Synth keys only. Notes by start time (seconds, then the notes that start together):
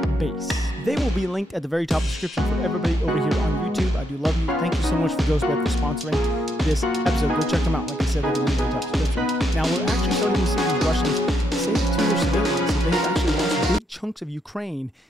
Already playing: A#3 C#4 F#4
2.37 G#3 B3 F#4
3.08 G#3 B3 F#4
3.31 G#3 B3 F#4
4.48 B3 C#4 F4
4.83 B3 C#4 D#4
5.42 A#3 F4 F#4
6.12 A#3 F4 G#4
6.83 A#3 F4 F#4
7.06 A#3 F4 F#4
7.29 B3 D#4 G#4
8.23 B3 D#4 G#4
8.58 B3 D#4 G#4
9.17 B3 D#4 B4
9.87 B3 F#4 G#4
10.58 B3 F#4 G#4
10.81 B3 F#4 G#4
11.98 C#4 F4 B4
12.33 C#4 F4 G#4
12.92 F4 F#4 A#4
13.62 F4 F#4 A#4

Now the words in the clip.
base. They will be linked at the very top of the description for everybody over here on YouTube. I do love you. Thank you so much for GhostBed for sponsoring this episode. Go check them out. Like I said, they'll be linked at the very top of the description. Now, we're actually starting to see these Russians say to their civilians that they have actually lost big chunks of Ukraine